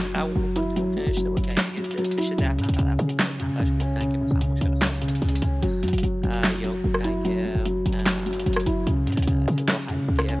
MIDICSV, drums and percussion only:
0, 0, Header, 1, 2, 480
1, 0, Start_track
1, 0, Tempo, 405405
1, 901, Time_signature, 4, 2, 24, 8
1, 12309, End_track
2, 0, Start_track
2, 0, Title_t, "Drums"
2, 183, Note_on_c, 9, 42, 66
2, 301, Note_off_c, 9, 42, 0
2, 659, Note_on_c, 9, 42, 87
2, 778, Note_off_c, 9, 42, 0
2, 901, Note_on_c, 9, 42, 77
2, 1020, Note_off_c, 9, 42, 0
2, 1381, Note_on_c, 9, 42, 78
2, 1500, Note_off_c, 9, 42, 0
2, 1621, Note_on_c, 9, 42, 74
2, 1701, Note_off_c, 9, 42, 0
2, 1701, Note_on_c, 9, 42, 57
2, 1781, Note_off_c, 9, 42, 0
2, 1781, Note_on_c, 9, 42, 44
2, 1860, Note_off_c, 9, 42, 0
2, 1860, Note_on_c, 9, 42, 63
2, 1862, Note_on_c, 9, 38, 106
2, 1867, Note_on_c, 9, 39, 88
2, 1978, Note_off_c, 9, 42, 0
2, 1980, Note_off_c, 9, 38, 0
2, 1986, Note_off_c, 9, 39, 0
2, 2101, Note_on_c, 9, 42, 40
2, 2181, Note_off_c, 9, 42, 0
2, 2181, Note_on_c, 9, 42, 55
2, 2261, Note_off_c, 9, 42, 0
2, 2261, Note_on_c, 9, 42, 70
2, 2341, Note_off_c, 9, 42, 0
2, 2341, Note_on_c, 9, 42, 54
2, 2421, Note_off_c, 9, 42, 0
2, 2421, Note_on_c, 9, 42, 54
2, 2501, Note_off_c, 9, 42, 0
2, 2501, Note_on_c, 9, 42, 52
2, 2579, Note_off_c, 9, 42, 0
2, 2579, Note_on_c, 9, 42, 87
2, 2698, Note_off_c, 9, 42, 0
2, 2821, Note_on_c, 9, 42, 73
2, 2940, Note_off_c, 9, 42, 0
2, 3061, Note_on_c, 9, 42, 54
2, 3121, Note_off_c, 9, 42, 0
2, 3121, Note_on_c, 9, 42, 68
2, 3181, Note_off_c, 9, 42, 0
2, 3181, Note_on_c, 9, 42, 80
2, 3241, Note_off_c, 9, 42, 0
2, 3241, Note_on_c, 9, 42, 93
2, 3301, Note_off_c, 9, 42, 0
2, 3301, Note_on_c, 9, 42, 77
2, 3420, Note_off_c, 9, 42, 0
2, 3541, Note_on_c, 9, 42, 44
2, 3660, Note_off_c, 9, 42, 0
2, 3661, Note_on_c, 9, 42, 75
2, 3779, Note_off_c, 9, 42, 0
2, 3779, Note_on_c, 9, 42, 64
2, 3782, Note_on_c, 9, 38, 108
2, 3787, Note_on_c, 9, 39, 90
2, 3898, Note_off_c, 9, 42, 0
2, 3900, Note_off_c, 9, 38, 0
2, 3905, Note_off_c, 9, 39, 0
2, 4023, Note_on_c, 9, 42, 62
2, 4141, Note_off_c, 9, 42, 0
2, 4499, Note_on_c, 9, 42, 90
2, 4618, Note_off_c, 9, 42, 0
2, 4742, Note_on_c, 9, 42, 74
2, 4860, Note_off_c, 9, 42, 0
2, 5221, Note_on_c, 9, 42, 78
2, 5339, Note_off_c, 9, 42, 0
2, 5461, Note_on_c, 9, 42, 70
2, 5579, Note_off_c, 9, 42, 0
2, 5699, Note_on_c, 9, 42, 62
2, 5702, Note_on_c, 9, 38, 107
2, 5707, Note_on_c, 9, 39, 85
2, 5818, Note_off_c, 9, 42, 0
2, 5820, Note_off_c, 9, 38, 0
2, 5825, Note_off_c, 9, 39, 0
2, 5941, Note_on_c, 9, 42, 66
2, 6021, Note_off_c, 9, 42, 0
2, 6021, Note_on_c, 9, 42, 55
2, 6101, Note_off_c, 9, 42, 0
2, 6101, Note_on_c, 9, 42, 38
2, 6181, Note_off_c, 9, 42, 0
2, 6181, Note_on_c, 9, 42, 54
2, 6261, Note_off_c, 9, 42, 0
2, 6261, Note_on_c, 9, 42, 52
2, 6341, Note_off_c, 9, 42, 0
2, 6341, Note_on_c, 9, 42, 54
2, 6419, Note_off_c, 9, 42, 0
2, 6419, Note_on_c, 9, 42, 91
2, 6538, Note_off_c, 9, 42, 0
2, 6661, Note_on_c, 9, 42, 75
2, 6780, Note_off_c, 9, 42, 0
2, 6901, Note_on_c, 9, 42, 56
2, 6961, Note_off_c, 9, 42, 0
2, 6961, Note_on_c, 9, 42, 67
2, 7021, Note_off_c, 9, 42, 0
2, 7021, Note_on_c, 9, 42, 81
2, 7081, Note_off_c, 9, 42, 0
2, 7081, Note_on_c, 9, 42, 94
2, 7141, Note_off_c, 9, 42, 0
2, 7141, Note_on_c, 9, 42, 78
2, 7260, Note_off_c, 9, 42, 0
2, 7381, Note_on_c, 9, 42, 45
2, 7500, Note_off_c, 9, 42, 0
2, 7501, Note_on_c, 9, 42, 75
2, 7620, Note_off_c, 9, 42, 0
2, 7620, Note_on_c, 9, 42, 64
2, 7622, Note_on_c, 9, 38, 113
2, 7627, Note_on_c, 9, 39, 89
2, 7738, Note_off_c, 9, 42, 0
2, 7741, Note_off_c, 9, 38, 0
2, 7746, Note_off_c, 9, 39, 0
2, 7863, Note_on_c, 9, 42, 62
2, 7982, Note_off_c, 9, 42, 0
2, 8222, Note_on_c, 9, 37, 95
2, 8340, Note_off_c, 9, 37, 0
2, 8340, Note_on_c, 9, 42, 87
2, 8458, Note_off_c, 9, 42, 0
2, 8582, Note_on_c, 9, 42, 77
2, 8700, Note_off_c, 9, 42, 0
2, 9062, Note_on_c, 9, 42, 78
2, 9180, Note_off_c, 9, 42, 0
2, 9301, Note_on_c, 9, 42, 72
2, 9382, Note_off_c, 9, 42, 0
2, 9382, Note_on_c, 9, 42, 57
2, 9461, Note_off_c, 9, 42, 0
2, 9461, Note_on_c, 9, 42, 42
2, 9540, Note_off_c, 9, 42, 0
2, 9540, Note_on_c, 9, 42, 61
2, 9542, Note_on_c, 9, 38, 108
2, 9547, Note_on_c, 9, 39, 87
2, 9658, Note_off_c, 9, 42, 0
2, 9661, Note_off_c, 9, 38, 0
2, 9666, Note_off_c, 9, 39, 0
2, 9781, Note_on_c, 9, 42, 40
2, 9861, Note_off_c, 9, 42, 0
2, 9861, Note_on_c, 9, 42, 54
2, 9941, Note_off_c, 9, 42, 0
2, 9941, Note_on_c, 9, 42, 67
2, 10021, Note_off_c, 9, 42, 0
2, 10021, Note_on_c, 9, 42, 54
2, 10101, Note_off_c, 9, 42, 0
2, 10101, Note_on_c, 9, 42, 53
2, 10141, Note_on_c, 9, 37, 101
2, 10181, Note_off_c, 9, 42, 0
2, 10181, Note_on_c, 9, 42, 54
2, 10259, Note_off_c, 9, 42, 0
2, 10259, Note_on_c, 9, 42, 89
2, 10260, Note_off_c, 9, 37, 0
2, 10378, Note_off_c, 9, 42, 0
2, 10502, Note_on_c, 9, 42, 76
2, 10620, Note_off_c, 9, 42, 0
2, 10741, Note_on_c, 9, 42, 55
2, 10801, Note_off_c, 9, 42, 0
2, 10801, Note_on_c, 9, 42, 66
2, 10861, Note_off_c, 9, 42, 0
2, 10861, Note_on_c, 9, 42, 78
2, 10921, Note_off_c, 9, 42, 0
2, 10921, Note_on_c, 9, 42, 92
2, 10982, Note_off_c, 9, 42, 0
2, 10982, Note_on_c, 9, 42, 78
2, 11100, Note_off_c, 9, 42, 0
2, 11221, Note_on_c, 9, 42, 44
2, 11340, Note_off_c, 9, 42, 0
2, 11341, Note_on_c, 9, 42, 73
2, 11460, Note_off_c, 9, 42, 0
2, 11460, Note_on_c, 9, 42, 63
2, 11462, Note_on_c, 9, 38, 110
2, 11467, Note_on_c, 9, 39, 89
2, 11578, Note_off_c, 9, 42, 0
2, 11580, Note_off_c, 9, 38, 0
2, 11586, Note_off_c, 9, 39, 0
2, 11703, Note_on_c, 9, 42, 64
2, 11821, Note_off_c, 9, 42, 0
2, 12062, Note_on_c, 9, 37, 97
2, 12180, Note_off_c, 9, 37, 0
2, 12180, Note_on_c, 9, 42, 90
2, 12298, Note_off_c, 9, 42, 0
2, 12309, End_track
0, 0, End_of_file